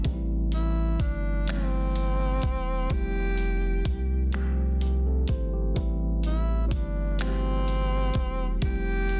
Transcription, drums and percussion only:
0.05 kick loud
0.05 closed hi-hat medium
0.52 closed hi-hat soft
1.00 kick medium
1.00 closed hi-hat medium
1.48 finger snap medium
1.48 closed hi-hat medium
1.95 closed hi-hat soft
2.42 kick medium
2.42 closed hi-hat medium
2.90 kick loud
2.90 closed hi-hat medium
3.37 closed hi-hat soft
3.85 kick medium
3.85 closed hi-hat medium
4.33 finger snap medium
4.33 closed hi-hat medium
4.81 closed hi-hat soft
5.28 kick medium
5.28 closed hi-hat medium
5.76 kick loud
5.76 closed hi-hat medium
6.23 closed hi-hat soft
6.71 kick medium
6.71 closed hi-hat medium
7.19 finger snap medium
7.19 closed hi-hat medium
7.68 closed hi-hat soft
8.14 kick medium
8.14 closed hi-hat medium
8.62 kick medium
8.62 closed hi-hat medium
9.09 closed hi-hat soft

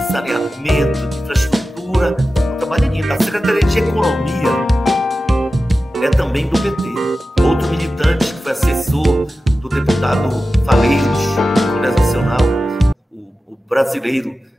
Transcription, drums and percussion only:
0.09 closed hi-hat soft
0.09 high conga medium
0.28 open hi-hat medium
0.52 closed hi-hat soft
0.69 kick loud
0.69 closed hi-hat medium
0.94 snare soft
0.94 closed hi-hat soft
1.11 closed hi-hat medium
1.11 muted conga soft
1.36 kick medium
1.36 closed hi-hat soft
1.52 snare loud
1.52 closed hi-hat medium
1.52 high conga medium
1.77 closed hi-hat soft
1.95 kick medium
1.95 closed hi-hat medium
1.95 muted conga soft
2.19 closed hi-hat soft
2.19 low conga medium
2.36 kick medium
2.36 closed hi-hat medium
2.36 muted conga soft
2.61 closed hi-hat soft
2.77 kick medium
2.77 closed hi-hat medium
2.77 muted conga soft
2.77 low conga medium
3.02 closed hi-hat soft
3.19 snare loud
3.19 closed hi-hat medium
3.19 high conga medium
3.44 closed hi-hat soft
3.44 high conga medium
3.62 kick loud
3.62 open hi-hat medium
3.86 closed hi-hat soft
4.03 closed hi-hat medium
4.28 closed hi-hat soft
4.45 closed hi-hat medium
4.69 kick medium
4.69 closed hi-hat soft
4.86 snare loud
4.86 closed hi-hat medium
4.86 high conga medium
5.11 closed hi-hat soft
5.29 kick medium
5.29 closed hi-hat medium
5.29 muted conga soft
5.53 closed hi-hat soft
5.53 low conga medium
5.70 kick medium
5.70 closed hi-hat medium
5.70 muted conga soft
5.95 closed hi-hat soft
6.12 kick medium
6.12 closed hi-hat medium
6.12 muted conga soft
6.36 closed hi-hat soft
6.54 snare loud
6.54 closed hi-hat medium
6.54 high conga medium
6.78 closed hi-hat soft
6.78 high conga medium
6.96 open hi-hat medium
7.20 closed hi-hat soft
7.38 kick medium
7.38 closed hi-hat medium
7.62 snare soft
7.62 closed hi-hat soft
7.80 closed hi-hat medium
8.04 kick medium
8.04 closed hi-hat soft
8.20 snare loud
8.20 closed hi-hat loud
8.20 high conga medium
8.45 closed hi-hat soft
8.63 kick medium
8.63 closed hi-hat medium
8.63 muted conga soft
8.87 closed hi-hat soft
8.87 low conga medium
9.04 kick medium
9.04 closed hi-hat medium
9.04 muted conga soft
9.29 closed hi-hat soft
9.46 kick medium
9.46 closed hi-hat medium
9.46 muted conga soft
9.46 low conga medium
9.71 closed hi-hat soft
9.88 snare loud
9.88 closed hi-hat medium
9.88 high conga medium
10.13 closed hi-hat soft
10.13 high conga medium
10.30 open hi-hat medium
10.54 kick medium
10.54 closed hi-hat soft
10.54 high conga soft
10.72 kick loud
10.72 crash medium
10.97 snare soft
11.14 closed hi-hat medium
11.14 muted conga soft
11.56 snare loud
11.56 closed hi-hat loud
11.56 high conga medium
11.97 kick medium
11.97 closed hi-hat medium
11.97 muted conga soft
12.22 low conga medium
12.39 kick medium
12.39 closed hi-hat medium
12.39 muted conga medium
12.80 kick medium
12.80 closed hi-hat medium
12.80 muted conga soft

